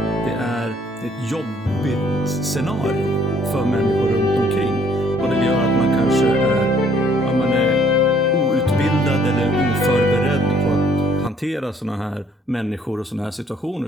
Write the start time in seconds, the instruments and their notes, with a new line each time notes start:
Already playing: tuba A1, pipe organ A2 C#4 E4 A4, french horn section A3, trumpet section A4
1.65 tuba G1, timpani G2, trombone section B2 B3, pipe organ D3 B3 D4 G4, french horn section B3, trumpet section D5 G5
2.54 french horn section D4
2.84 french horn section G4
3.27 french horn section E4
3.42 french horn section D4
3.73 french horn section G4
5.18 tuba C2, trombone section G2 C4, pipe organ E3 G3 C4 G4, french horn section E4, trumpet section E5 G5
6.06 french horn section G4
6.34 french horn section C5
6.78 french horn section A4
6.93 french horn section G4
7.21 french horn section C5
8.65 tuba G1, trombone section G2 B3, timpani G2, pipe organ D3 G3 B3 G4, french horn section D4, trumpet section D5 G5
9.53 french horn section F#4
9.80 french horn section B4
10.25 french horn section G4
10.40 french horn section D4